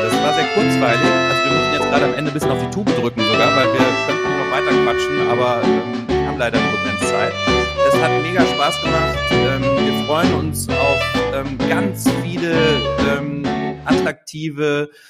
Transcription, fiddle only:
0.00 0.14 E5 medium
0.13 0.44 F#5 medium
0.43 0.91 F5 loud
0.89 2.27 E5 loud
3.19 3.35 D5 medium
3.34 3.65 E5 medium
3.64 3.77 C#5 medium
3.78 4.11 E5 loud
4.09 5.93 D5 medium
6.56 7.04 D5 medium
7.02 7.31 E5 medium
7.32 7.74 D5 medium
7.77 7.96 C#5 medium
7.94 8.39 D5 medium
8.40 8.87 D5 medium
8.85 9.14 E5 medium
9.15 9.58 D5 medium
9.61 9.80 C#5 medium
9.78 10.23 D5 medium
10.70 11.02 E5 medium
11.01 11.15 D5 medium
12.54 12.86 D5 medium
12.84 12.99 C#5 medium

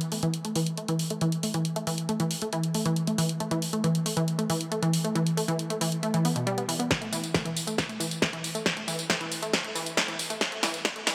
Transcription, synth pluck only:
0.12 0.17 A3 medium
0.23 0.28 E3 loud
0.45 0.50 A3 medium
0.56 0.60 E3 loud
0.78 0.82 A3 medium
0.89 0.93 E3 loud
1.11 1.15 A3 medium
1.22 1.26 E3 loud
1.43 1.48 A3 medium
1.54 1.59 E3 loud
1.76 1.81 A3 medium
1.87 1.92 E3 loud
2.09 2.14 A3 medium
2.20 2.25 E3 loud
2.42 2.47 A3 medium
2.53 2.58 E3 loud
2.75 2.79 A3 medium
2.86 2.90 E3 loud
3.08 3.12 A3 medium
3.18 3.23 E3 loud
3.40 3.45 A3 medium
3.51 3.56 E3 loud
3.73 3.78 A3 medium
3.84 3.89 E3 loud
4.06 4.11 A3 medium
4.17 4.22 E3 loud
4.39 4.44 A3 medium
4.50 4.55 E3 loud
4.72 4.76 A3 medium
4.83 4.87 E3 loud
5.04 5.09 A3 medium
5.15 5.20 E3 loud
5.37 5.42 A3 medium
5.48 5.53 E3 loud
5.70 5.75 A3 medium
5.81 5.86 E3 loud
6.03 6.08 A3 medium
6.14 6.19 E3 loud
6.25 6.32 B3 medium
6.36 6.39 B2 medium
6.47 6.52 G3 loud
6.58 6.63 B3 medium
6.69 6.73 E3 medium
6.79 6.87 B3 medium
7.01 7.06 A3 medium
7.12 7.17 E3 loud
7.34 7.39 A3 medium
7.45 7.50 E3 medium
7.67 7.72 A3 medium
7.89 7.94 A3 medium
8.00 8.05 E3 medium
8.22 8.27 A3 medium
8.33 8.38 E3 medium
8.55 8.60 A3 medium
8.77 8.82 A3 medium
8.88 8.92 E3 loud
9.10 9.14 A3 medium
9.21 9.25 E3 loud
9.42 9.47 A3 medium
9.64 9.69 A3 medium
9.75 9.80 E3 loud
9.97 10.02 A3 medium
10.08 10.13 E3 loud
10.30 10.35 A3 medium
10.52 10.57 A3 medium
10.63 10.68 E3 loud
10.96 11.01 A3 medium
11.07 11.12 E3 loud

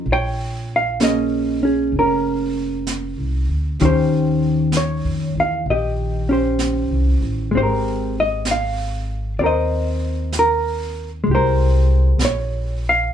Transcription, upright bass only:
0.06 1.89 A#1 medium
1.92 3.13 F1 medium
3.18 3.46 C2 soft
3.49 3.78 D2 medium
3.81 5.01 D#2 medium
5.04 5.33 F2 soft
5.35 5.64 E2 medium
5.66 6.86 A#1 medium
6.90 7.19 C2 soft
7.21 7.50 A1 medium
7.53 9.35 G#1 medium
9.39 11.21 D#2 medium
11.27 12.15 C2 medium
12.18 13.08 A#1 medium

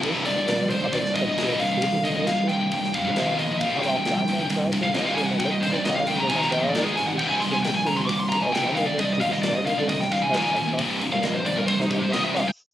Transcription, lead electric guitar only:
0.26 0.68 D5 medium
0.69 0.92 C5 medium
0.94 1.14 D5 medium
1.15 1.78 D#5 medium
1.60 2.02 F5 loud
2.04 2.26 D#5 medium
2.27 2.48 F5 loud
2.48 3.12 G5 loud
2.95 3.36 F5 medium
3.39 3.60 D#5 loud
3.60 3.83 F5 medium
3.82 4.46 G5 medium
4.83 4.95 F5 medium
4.95 5.06 D#5 medium
5.06 5.18 F5 medium
5.14 5.26 G#5 loud
5.27 5.39 F#5 medium
5.40 5.51 G5 medium
5.50 5.62 D#5 medium
5.60 5.73 C5 medium
5.71 5.84 D5 medium
5.85 5.96 D#5 medium
5.96 6.07 F5 medium
6.07 6.18 G5 loud
6.16 6.29 A#5 loud
6.28 6.40 G#5 medium
6.36 6.50 A#5 loud
6.48 6.61 G5 loud
6.58 6.70 D#5 medium
6.70 6.84 D5 medium
6.83 6.91 G#4 medium
6.96 7.06 G#5 loud
7.07 7.18 F#5 medium
7.18 7.29 G5 medium
7.29 7.41 G#5 loud
7.40 7.52 C6 loud
7.52 7.63 G#5 medium
7.63 7.75 G5 loud
7.75 7.87 G#5 loud
7.87 7.96 A#5 loud
7.97 8.08 C6 medium
8.08 8.19 D6 loud
8.20 8.29 C6 loud
8.29 8.42 A#5 loud
8.42 8.53 G#5 medium
8.53 8.75 G5 loud
8.75 8.86 F5 loud
8.87 8.98 D5 medium
8.99 9.05 D#5 loud
9.05 9.13 D5 medium
9.13 9.21 D#5 medium
9.21 9.32 F5 loud
9.33 9.42 D#5 medium
9.43 9.54 D5 medium
9.55 9.65 D#5 medium
9.66 9.77 F5 loud
9.79 9.88 D5 medium
9.88 10.00 D#5 medium
10.01 10.11 G5 loud
10.11 10.22 F5 medium
10.22 10.64 G#5 medium
11.12 11.25 F5 medium
11.25 11.35 D#5 loud
11.34 11.45 C5 loud
11.46 11.57 D5 loud
11.57 11.67 A#4 medium
11.67 11.78 C5 loud
11.80 11.91 D#4 medium
11.89 12.01 G4 loud
11.99 12.12 C5 medium
12.12 12.23 D#5 medium
12.24 12.35 E5 medium
12.37 12.47 F5 loud
12.47 12.52 G5 medium

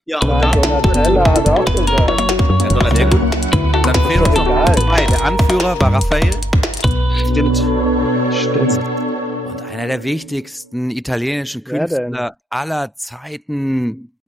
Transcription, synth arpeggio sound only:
0.22 0.31 B3 loud
0.32 0.38 B3 medium
0.43 0.52 B3 medium
0.63 0.73 E4 loud
0.74 0.83 B3 medium
0.84 0.94 F#4 loud
0.94 1.03 B3 loud
1.05 1.10 B3 medium
1.15 1.24 B3 medium
1.36 1.46 E4 loud
1.46 1.56 B3 medium
1.56 1.66 F#4 loud
1.67 1.76 B3 loud
1.77 1.83 B3 medium
1.87 1.97 A#3 medium
2.08 2.18 E4 loud
2.18 2.28 A#3 medium
2.29 2.39 F#4 loud
2.39 2.48 A#3 loud
2.49 2.55 A#3 medium
2.60 2.69 A#3 medium
2.81 2.90 E4 loud
2.91 3.01 A#3 medium
3.01 3.11 F#4 loud
3.12 3.21 A#3 loud
3.22 3.27 A#3 medium
3.32 3.41 A#3 medium
3.53 3.63 E4 loud
3.63 3.73 B3 medium
3.74 3.83 F#4 loud
3.84 3.93 B3 loud
3.94 4.00 B3 medium
4.05 4.14 B3 medium
4.25 4.35 E4 loud
4.36 4.46 B3 medium
4.46 4.56 F#4 loud
4.56 4.66 B3 loud
4.67 4.72 B3 medium
4.77 4.86 B3 medium
4.98 5.08 E4 loud
5.08 5.18 B3 medium
6.84 7.03 B3 medium

